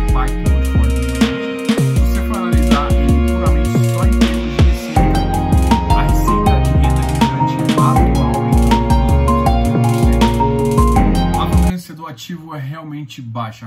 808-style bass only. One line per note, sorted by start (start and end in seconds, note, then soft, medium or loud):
0.09 0.39 F1 loud
0.37 0.46 D#1 loud
0.46 0.74 C2 loud
0.75 1.33 C2 loud
1.31 1.75 G3 loud
1.77 1.95 C3 loud
1.96 2.17 A#1 loud
2.15 2.33 C2 loud
2.53 2.89 A#1 loud
2.90 3.08 A#1 loud
3.09 3.45 C#2 loud
3.46 3.66 A#1 loud
3.65 3.74 A#2 loud
3.75 4.01 A#2 loud
4.03 4.57 A#1 loud
4.96 5.35 F1 loud
5.34 5.52 G1 loud
5.52 5.88 C2 loud
5.90 6.08 F1 loud
6.09 6.39 F1 loud
6.37 6.46 D#1 loud
6.46 6.74 C2 loud
6.75 7.33 C2 loud
7.31 7.75 G3 loud
7.77 7.96 C3 loud
7.96 8.16 A#1 loud
8.15 8.33 C2 loud
8.53 8.89 A#1 loud
8.90 9.08 A#1 loud
9.09 9.45 C#2 loud
9.46 9.66 A#1 loud
9.65 9.74 A#2 loud
9.75 10.01 A#2 loud
10.03 10.75 A#1 loud
10.78 10.96 A#1 loud
10.96 11.35 F1 loud
11.34 11.52 G1 loud
11.53 11.70 C2 loud